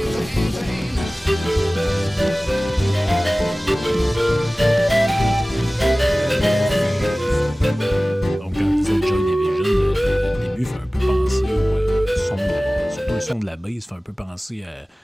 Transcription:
X:1
M:4/4
L:1/8
Q:"Swing" 1/4=198
K:C
V:1 name="Pan flute"
A z6 z | G A2 B2 z d2 | c2 z _e f e2 z | G A2 _B2 z d2 |
e g2 z3 e d- | d c _e2 d2 c B- | B z c B4 z | [K:G] D2 E F4 G- |
G B4 z3 | F2 G A4 B- | B d4 c2 B |]
V:2 name="Clarinet"
^F z6 z | E E2 G2 z B2 | G2 z c c c2 z | D F2 F2 z _B2 |
c e2 z3 c _A- | _A A c2 A2 A F- | F z A G4 z | [K:G] z8 |
z8 | z8 | z8 |]
V:3 name="Steel-string acoustic guitar"
[^C,E,A,^C^F] z [C,E,A,CF] [A,CF] [B,,^F,A,^DF] z [B,,F,A,DF] z | [E,B,DG] z [E,B,DG] [B,DG] [E,B,DG] z [E,B,DG] z | [C,G,_B,_EG] z [C,G,B,EG] [B,EG] [F,CEA] z [F,CEA] z | [D,F,_B,DA] z [D,F,B,DA] [B,DA] [D,F,B,DA] z [D,F,B,DA] z |
[C,G,_B,EG] z [C,G,B,EG] [B,EG] [C,G,B,EG] z [C,G,B,EG] z | [F,C_E_A] z [F,CEA] [CEA] [F,CEA] z [F,CEA] z | [D,F,CDA] z [D,F,CDA] [CDA] [D,F,B,DG] z [D,F,B,DG] z | [K:G] [D,F,B,DG] z [D,F,B,DG] [B,DG] [D,F,B,DG] z [D,F,B,DG] z |
[D,=F,B,DG] z [D,F,B,DG] [B,DG] [D,F,B,DG] z [D,F,B,DG] z | [C,G,B,EG] z [C,G,B,EG] [B,EG] [C,G,B,EG] z [C,G,B,EG] z | [=F,C_EA] z [F,CEA] [CEA] [F,CEA] z [F,CEA] z |]
V:4 name="Steel-string acoustic guitar"
[^F,^CEA] z [F,CEA] z [B,,F,A,^D^FB] z [B,,F,A,DFB] z | [E,G,DEB] z [E,G,DEB] z [E,G,DEB] z [E,G,DEB] z | [C,G,_B,_EG] z [C,G,B,EG] z [F,CEA] z [F,CEA] z | [D,F,_B,DA] z [D,F,B,DA] z [D,F,B,DA] z [D,F,B,DA] z |
[C,G,_B,EG] z [C,G,B,EG] z [C,G,B,EG] z [C,G,B,EG] z | [F,_A,_EFc] z [F,A,EFc] z [F,A,EFc] z [F,A,EFc] z | [D,F,CDA] z [D,F,CDA] z [D,F,B,DG] z [D,F,B,DG] z | [K:G] z8 |
z8 | z8 | z8 |]
V:5 name="Upright bass" clef=bass
^F,,,2 A,,, z B,,,2 ^D,, z | E,,2 F,,2 G,,2 E,,2 | C,,2 G,,2 F,,2 _E,,2 | D,,2 C,, z _B,,,2 A,,, z |
C,,2 A,,,2 _B,,,2 C,,2 | F,,2 _A,,2 G,,2 F,,2 | D,,2 A,,2 G,,2 F,,2 | [K:G] G,,,4 D,,4 |
G,,,2 G,,,2 A,,,2 B,,,2 | C,,4 G,,,4 | =F,,2 C,,2 D,,2 _E,,2 |]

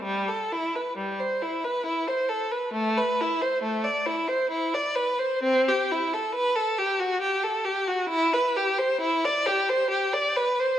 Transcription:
X:1
M:3/4
L:1/16
Q:1/4=67
K:Ador
V:1 name="Violin"
G, A E B G, c E B E c A B | A, B E c A, d E c E d B c | C G E A B A G F G A G F | [K:Em] E B G c E d G c G d B c |]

